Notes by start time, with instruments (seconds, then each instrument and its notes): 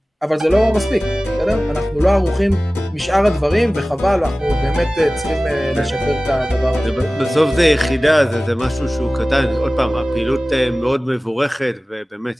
0.40 violin G5
0.49 upright bass C2, steel-string acoustic guitar C3 G3 B3 E4 G4, clarinet G4, violin E5
0.74 steel-string acoustic guitar C3 G3 B3 E4 G4, clarinet G4, violin D5
1.00 upright bass G1, steel-string acoustic guitar C3 G3 B3 E4 G4, clarinet G4, violin D5
1.25 steel-string acoustic guitar C3 G3 B3 E4 G4, clarinet E4, violin C5
1.49 upright bass G1, steel-string acoustic guitar D3 F3 A#3 D4 G4, clarinet D4
1.54 violin A#4
1.75 steel-string acoustic guitar D3 F3 A#3 D4 G4
1.99 upright bass C2, steel-string acoustic guitar C3 G3 A#3 E4 G4
2.26 steel-string acoustic guitar C3 G3 A#3 E4 G4
2.49 upright bass F2, steel-string acoustic guitar F3 C4 E4 A4
2.75 steel-string acoustic guitar F3 C4 E4 A4
2.99 upright bass C2, steel-string acoustic guitar F3 C4 E4 A4
3.26 steel-string acoustic guitar F3 C4 E4 A4
3.50 upright bass E2, steel-string acoustic guitar E3 B3 D4 G#4
3.74 steel-string acoustic guitar E3 B3 D4 G#4
3.98 upright bass C2, steel-string acoustic guitar E3 B3 D4 G#4
4.24 upright bass B1, steel-string acoustic guitar E3 B3 D4 G#4
4.39 clarinet B4, violin G5
4.48 upright bass A1, steel-string acoustic guitar E3 G3 C4 E4 A4
4.74 steel-string acoustic guitar E3 G3 C4 E4 A4, clarinet C5, violin A5
4.98 upright bass B1, steel-string acoustic guitar E3 G3 C4 E4 A4, clarinet B4
5.02 violin G5
5.24 upright bass C2, steel-string acoustic guitar E3 G3 C4 E4 A4, clarinet G4, violin E5
5.49 upright bass D2, steel-string acoustic guitar D3 F3 C4 D4 A4, clarinet F4, violin D5
5.75 steel-string acoustic guitar D3 F3 C4 D4 A4, clarinet A4, violin F5
5.90 clarinet B4, violin G5
5.98 upright bass G1, steel-string acoustic guitar D3 F3 B3 D4 G4
6.25 steel-string acoustic guitar D3 F3 B3 D4 G4
6.40 clarinet B4, violin G5
6.49 upright bass C2, steel-string acoustic guitar C3 G3 B3 E4 G4, clarinet G4, violin E5
6.73 steel-string acoustic guitar C3 G3 B3 E4 G4, clarinet G4, violin D5
7.00 upright bass G2, steel-string acoustic guitar C3 G3 B3 E4 G4, clarinet G4, violin E5
7.24 steel-string acoustic guitar C3 G3 B3 E4 G4
7.51 upright bass C2, steel-string acoustic guitar C3 G3 B3 E4 G4
7.79 steel-string acoustic guitar C3 G3 B3 E4 G4
8.05 upright bass G2, steel-string acoustic guitar C3 G3 B3 E4 G4
8.32 steel-string acoustic guitar C3 G3 B3 E4 G4
8.59 upright bass C2, steel-string acoustic guitar C3 G3 E4, clarinet E4
8.63 steel-string acoustic guitar G4, violin C5